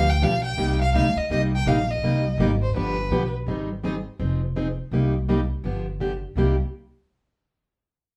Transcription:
0.00 0.21 D2 medium
0.00 0.11 F5 loud
0.10 0.25 G5 loud
0.21 0.57 B1 medium
0.21 0.33 D3 medium
0.21 0.33 F3 medium
0.21 0.33 B3 medium
0.21 0.33 D4 medium
0.21 0.34 G4 medium
0.21 0.45 F5 loud
0.45 0.78 G5 medium
0.57 0.93 C2 medium
0.57 0.79 C3 medium
0.57 0.79 G3 medium
0.57 0.79 A#3 medium
0.57 0.79 D#4 medium
0.57 0.79 G4 medium
0.82 0.94 F5 medium
0.94 1.15 D2 medium
0.94 1.05 C3 medium
0.94 1.05 G3 loud
0.94 1.06 A#3 medium
0.94 1.06 D#4 medium
0.94 1.06 G4 medium
0.94 1.19 F5 medium
1.16 1.31 D#5 medium
1.16 muted upright bass stroke soft
1.30 1.65 C2 medium
1.30 1.51 C3 medium
1.30 1.51 G3 medium
1.30 1.51 A#3 medium
1.30 1.52 D#4 medium
1.30 1.52 G4 medium
1.30 1.41 D#5 loud
1.56 1.69 G5 loud
1.66 2.01 A#1 medium
1.66 1.77 C3 medium
1.66 1.78 G3 medium
1.66 1.78 A#3 medium
1.66 1.78 D#4 medium
1.66 1.78 G4 medium
1.66 1.92 F5 medium
1.91 2.40 D#5 medium
2.02 2.37 C2 medium
2.02 2.24 C3 medium
2.02 2.24 G3 medium
2.02 2.24 A#3 medium
2.02 2.24 D#4 medium
2.02 2.24 G4 medium
2.38 2.73 G#1 medium
2.38 2.50 C3 medium
2.38 2.50 G3 medium
2.38 2.50 A#3 medium
2.38 2.51 D#4 loud
2.38 2.51 G4 loud
2.62 2.75 C5 medium
2.74 3.10 G1 medium
2.74 2.96 D3 medium
2.74 2.96 F3 medium
2.74 2.96 B3 medium
2.74 2.96 D4 medium
2.74 2.96 G4 medium
2.74 3.30 B4 medium
3.10 3.46 B1 medium
3.10 3.22 D3 medium
3.10 3.22 F3 medium
3.10 3.22 B3 medium
3.10 3.23 D4 medium
3.10 3.23 G4 medium
3.46 4.05 G#1 medium
3.46 3.68 D#3 medium
3.46 3.68 G3 medium
3.46 3.69 C4 medium
3.46 3.68 D#4 medium
3.46 3.69 G#4 medium
3.84 3.95 D#3 medium
3.84 3.94 G3 medium
3.84 3.95 C4 medium
3.84 3.95 D#4 medium
3.84 3.95 G#4 loud
4.19 4.77 F1 medium
4.19 4.40 F3 medium
4.19 4.40 C4 medium
4.19 4.41 D#4 medium
4.19 4.41 G#4 medium
4.56 4.67 F3 medium
4.56 4.67 C4 medium
4.56 4.67 D#4 medium
4.56 4.67 G#4 medium
4.91 5.49 C2 medium
4.91 5.13 C3 medium
4.91 5.13 G3 medium
4.91 5.13 A#3 medium
4.91 5.14 D#4 medium
4.91 5.14 G4 medium
5.29 5.39 C3 medium
5.29 5.39 G3 medium
5.29 5.40 A#3 medium
5.29 5.40 D#4 medium
5.29 5.40 G4 medium
5.64 6.22 G1 medium
5.64 5.85 D3 medium
5.64 5.85 F3 medium
5.64 5.86 B3 medium
5.64 5.86 D4 medium
5.64 5.86 G4 medium
6.00 6.11 D3 medium
6.00 6.12 F3 medium
6.00 6.12 B3 medium
6.00 6.12 D4 medium
6.00 6.12 G4 medium
6.36 6.57 C2 medium
6.36 6.54 C3 medium
6.36 6.55 G3 medium
6.36 6.55 A#3 medium
6.36 6.55 D#4 medium
6.36 6.55 G4 medium

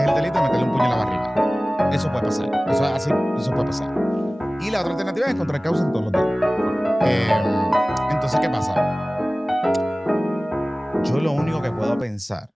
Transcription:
0.00 0.31 G#4 medium
0.00 0.32 A#4 medium
0.06 0.43 C#2 medium
0.06 0.35 C#5 medium
0.06 0.35 E5 medium
0.06 0.14 G#5 medium
0.36 0.90 C#5 medium
0.36 0.90 E5 medium
0.36 0.76 A#5 medium
0.49 0.79 E3 soft
0.49 0.80 F#3 soft
0.49 0.80 G#3 soft
0.49 0.79 A#3 soft
0.49 0.79 D#4 soft
0.80 1.36 D#5 medium
0.80 1.62 F#5 medium
0.80 1.39 B5 medium
0.92 1.30 B1 medium
1.35 1.66 G#3 soft
1.35 1.66 A3 soft
1.35 1.66 B3 soft
1.35 1.66 C#4 soft
1.35 1.67 D#4 medium
1.35 1.79 C#5 medium
1.35 1.78 D#5 medium
1.35 1.77 A5 medium
1.79 2.17 F#1 medium
1.79 2.17 F#2 medium
1.79 2.63 C#5 medium
1.79 2.62 D#5 medium
1.79 2.47 G#5 medium
2.21 2.52 G#3 soft
2.21 2.52 A3 soft
2.21 2.53 B3 soft
2.21 2.53 C#4 soft
2.21 2.52 D#4 medium
2.53 2.58 F#5 medium
2.66 3.04 F#2 medium
2.66 3.11 G#4 medium
2.66 3.11 A#4 medium
2.66 3.07 E5 medium
3.09 3.40 F#3 soft
3.09 3.40 G#3 soft
3.09 3.40 A#3 soft
3.09 3.40 D#4 soft
3.09 3.40 E4 medium
3.09 4.38 G#4 soft
3.09 4.38 A#4 soft
3.09 4.37 D#5 medium
3.51 3.90 C#2 medium
3.51 3.90 C#3 medium
3.95 4.26 F#3 soft
3.95 4.26 G#3 soft
3.95 4.27 A#3 soft
3.95 4.26 D#4 soft
3.95 4.27 E4 medium
4.40 4.78 C#2 medium
4.82 5.13 B3 soft
4.82 5.14 C#4 soft
4.82 5.14 E4 medium
5.27 5.65 F#2 medium
5.70 6.01 F#3 soft
5.70 6.01 G#3 soft
5.70 6.02 A#3 soft
5.70 6.01 D#4 soft
5.70 6.02 E4 soft
6.14 6.52 B1 medium
6.14 6.42 F#4 medium
6.14 6.43 A4 medium
6.14 6.44 C#5 medium
6.42 7.27 F#4 medium
6.42 7.27 A4 medium
6.42 6.87 D#5 medium
6.57 6.88 G#3 soft
6.57 6.88 A3 soft
6.57 6.88 B3 soft
6.57 6.88 C#4 soft
6.57 6.88 D#4 medium
6.85 6.99 E5 medium
7.00 7.39 F#1 medium
7.00 7.39 F#2 medium
7.00 7.29 C#5 medium
7.00 7.29 D#5 medium
7.00 7.07 G#5 medium
7.29 7.85 C#5 medium
7.29 7.73 D#5 medium
7.29 7.70 A5 loud
7.44 7.75 G#3 soft
7.44 7.75 A3 soft
7.44 7.75 B3 soft
7.44 7.75 C#4 soft
7.44 7.75 D#4 medium
7.72 8.32 D#5 medium
7.72 8.32 F#5 medium
7.72 8.27 B5 loud
7.88 8.26 C2 medium
8.32 8.62 A3 soft
8.32 8.62 C4 soft
8.32 8.63 D#4 medium
8.32 8.76 D#5 medium
8.32 9.16 F#5 medium
8.32 8.73 A5 medium
8.76 9.13 F#1 medium
8.76 9.60 D#5 medium
8.76 9.44 G#5 medium
9.18 9.49 A3 soft
9.18 9.49 C4 soft
9.18 9.49 D#4 medium
9.49 9.64 F#5 medium
9.63 10.01 F#2 medium
9.63 10.08 G#4 medium
9.63 10.07 A#4 medium
9.63 10.04 E5 medium
10.06 10.36 E3 soft
10.06 10.36 F#3 soft
10.06 10.37 G#3 soft
10.06 10.37 A#3 soft
10.06 10.37 D#4 medium
10.06 11.35 G#4 soft
10.06 11.35 A#4 soft
10.06 11.35 D#5 medium
10.52 10.89 C#2 medium
10.93 11.24 E3 soft
10.93 11.24 F#3 soft
10.93 11.24 G#3 soft
10.93 11.24 A#3 soft
10.93 11.25 D#4 medium
11.38 11.75 A#1 medium
11.38 11.76 A#2 medium
11.81 12.01 G#3 soft
11.81 12.01 A#3 soft
11.81 12.01 C#4 medium

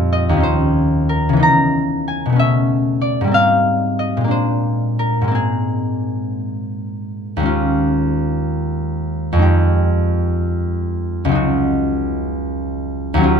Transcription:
0.00 0.39 F2 medium
0.00 0.40 G3 soft
0.00 0.40 G#3 soft
0.00 0.42 C4 soft
0.00 0.39 D#4 soft
0.00 0.42 C5 medium
0.00 1.46 F5 loud
0.13 2.42 D#5 medium
0.29 1.39 D#2 medium
0.29 1.41 F3 soft
0.37 2.35 C#4 soft
0.37 1.38 D#4 soft
0.43 1.56 C5 medium
1.09 1.46 A#4 medium
1.29 2.34 C#3 medium
1.33 2.37 E3 medium
1.33 2.31 B3 soft
1.39 2.40 D#4 soft
1.39 2.51 A#5 loud
2.08 2.41 G#5 medium
2.26 3.28 B2 medium
2.26 3.30 A3 soft
2.32 3.32 B3 soft
2.32 3.33 C#4 soft
2.39 3.45 E5 medium
3.01 3.35 D5 medium
3.21 4.28 G#2 medium
3.21 4.29 G3 soft
3.27 4.23 A#3 soft
3.27 5.30 C4 soft
3.34 4.45 F5 loud
3.99 4.34 D#5 medium
4.17 5.31 A#2 medium
4.17 5.23 G#3 soft
4.24 5.26 A#3 soft
4.24 5.37 D4 soft
4.31 7.51 C5 medium
4.99 8.89 A#4 medium
5.21 7.44 G#2 soft
5.21 7.39 G#3 soft
5.28 9.18 A#3 soft
5.28 7.49 C4 soft
5.35 9.25 G#4 medium
7.37 9.42 D#2 medium
7.37 9.34 G#3 medium
7.43 9.45 C#4 soft
7.43 11.36 F4 soft
9.33 11.32 F2 medium
9.33 13.23 G#3 medium
9.39 11.30 D#4 soft
9.39 11.36 G4 medium
11.25 13.22 C#2 medium
11.25 13.16 F#3 medium
11.31 13.39 D#4 medium
11.31 13.39 F#4 medium
13.14 13.39 D#2 medium
13.14 13.39 F#3 medium
13.21 13.39 C#4 medium
13.21 13.39 F4 medium

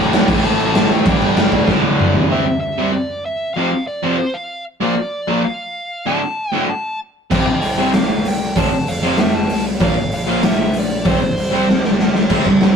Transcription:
0.00 0.26 D2 loud
0.00 0.25 A2 loud
0.00 0.29 D3 loud
0.00 0.45 G5 loud
0.13 0.23 D1 loud
0.13 snare loud
0.13 crash medium
0.26 0.38 A1 loud
0.26 0.89 A2 medium
0.26 0.90 E3 loud
0.26 kick loud
0.26 crash loud
0.31 0.89 A3 loud
0.44 0.54 A1 loud
0.44 0.59 A5 loud
0.44 crash medium
0.60 0.69 A1 medium
0.60 0.92 A5 loud
0.60 crash medium
0.74 0.84 A1 medium
0.74 snare loud
0.74 crash medium
0.90 1.00 D2 loud
0.90 1.04 A2 medium
0.90 1.05 E3 medium
0.90 1.05 A3 loud
0.90 1.22 G5 loud
0.90 crash medium
1.04 1.15 G1 loud
1.04 1.66 G2 loud
1.04 1.67 D3 loud
1.04 1.68 G3 loud
1.04 kick loud
1.04 crash medium
1.21 1.31 G1 loud
1.21 1.39 G5 medium
1.21 crash medium
1.36 1.46 G1 loud
1.36 snare loud
1.36 crash medium
1.40 1.55 G5 medium
1.52 1.62 G1 medium
1.52 kick medium
1.52 crash medium
1.56 2.13 D5 medium
1.67 1.78 D1 loud
1.67 2.29 D2 medium
1.67 2.30 A2 medium
1.67 2.31 D3 loud
1.67 kick loud
1.67 snare medium
1.83 1.93 D1 loud
1.83 high tom medium
1.99 2.09 D1 loud
1.99 mid tom loud
2.14 2.25 G1 medium
2.14 floor tom medium
2.31 2.44 C3 medium
2.31 2.44 G3 medium
2.31 2.44 C4 loud
2.31 2.60 E5 medium
2.61 2.92 E5 medium
2.78 2.91 C3 medium
2.78 2.91 G3 medium
2.78 2.92 C4 medium
2.93 3.25 D5 medium
3.26 3.54 E5 medium
3.54 3.69 F2 medium
3.54 3.69 C3 medium
3.54 3.87 F5 medium
3.58 3.70 F3 loud
3.87 4.20 D5 medium
4.03 4.16 F2 medium
4.03 4.16 C3 medium
4.03 4.16 F3 loud
4.18 4.35 C5 medium
4.34 4.63 F5 loud
4.81 4.94 A#2 medium
4.81 4.94 F3 loud
4.81 4.94 A#3 loud
4.81 5.44 D5 medium
5.28 5.41 A#2 loud
5.28 5.41 F3 loud
5.28 5.41 A#3 medium
5.45 6.09 F5 loud
6.06 6.19 D2 medium
6.06 6.19 A2 loud
6.06 6.20 D3 loud
6.06 6.52 A5 loud
6.52 6.66 D2 medium
6.52 6.66 A2 medium
6.52 6.66 D3 medium
6.52 6.65 G5 loud
6.69 6.98 A5 medium
7.31 7.45 C2 medium
7.31 7.44 C3 medium
7.31 7.44 G3 loud
7.31 7.44 C4 medium
7.31 7.60 G5 loud
7.31 kick loud
7.31 crash loud
7.47 7.61 A#1 loud
7.61 7.89 C2 medium
7.61 7.94 G5 loud
7.61 open hi-hat medium
7.78 7.91 C3 medium
7.78 7.91 G3 medium
7.78 7.91 C4 medium
7.93 8.07 C2 medium
7.93 8.26 F5 loud
7.93 snare loud
7.93 open hi-hat medium
8.10 8.23 C2 medium
8.25 8.52 C2 medium
8.25 8.58 G5 loud
8.25 open hi-hat medium
8.56 8.70 F1 medium
8.56 8.69 F2 loud
8.56 8.69 C3 medium
8.56 8.69 F3 loud
8.56 8.89 A5 loud
8.56 kick loud
8.56 open hi-hat medium
8.72 8.85 D1 medium
8.87 9.14 F1 medium
8.87 9.20 F5 medium
8.87 open hi-hat medium
9.03 9.16 F2 medium
9.03 9.16 C3 loud
9.03 9.16 F3 loud
9.17 9.32 F1 medium
9.17 9.36 E5 loud
9.17 snare loud
9.17 open hi-hat medium
9.34 9.48 F1 medium
9.34 9.63 A5 loud
9.49 9.77 C2 medium
9.49 open hi-hat medium
9.80 9.94 A#1 loud
9.80 9.93 A#2 loud
9.80 9.94 F3 loud
9.80 9.94 A#3 loud
9.80 10.13 F5 loud
9.80 kick loud
9.80 open hi-hat medium
9.97 10.10 G1 medium
10.11 10.39 A#1 medium
10.11 10.45 F5 medium
10.11 open hi-hat medium
10.27 10.40 A#2 medium
10.27 10.40 F3 loud
10.27 10.41 A#3 loud
10.42 10.57 A#1 medium
10.42 10.77 E5 medium
10.42 snare loud
10.42 open hi-hat medium
10.58 10.72 A#1 medium
10.73 11.01 A#1 medium
10.73 open hi-hat medium
10.79 11.09 D5 medium
11.05 11.19 C2 loud
11.05 11.18 C3 medium
11.05 11.19 G3 loud
11.05 11.19 C4 loud
11.05 11.96 C5 medium
11.05 kick loud
11.05 open hi-hat medium
11.20 11.34 A#1 loud
11.37 11.64 C2 medium
11.37 open hi-hat medium
11.51 11.64 C3 medium
11.51 11.65 G3 medium
11.51 11.65 C4 loud
11.68 11.81 C2 medium
11.68 snare medium
11.84 11.97 C2 medium
11.84 snare medium
11.99 12.27 C2 medium
11.99 snare loud
12.15 snare medium
12.30 12.44 C2 loud
12.30 12.45 C3 medium
12.30 12.45 G3 medium
12.30 12.45 C4 medium
12.30 kick loud
12.30 crash loud
12.30 crash medium
12.45 12.60 C2 medium
12.45 12.61 C3 medium
12.45 12.61 G3 medium
12.45 kick medium
12.60 12.76 C2 medium
12.60 12.76 C3 medium
12.60 12.76 G3 medium
12.60 snare loud
12.60 crash medium

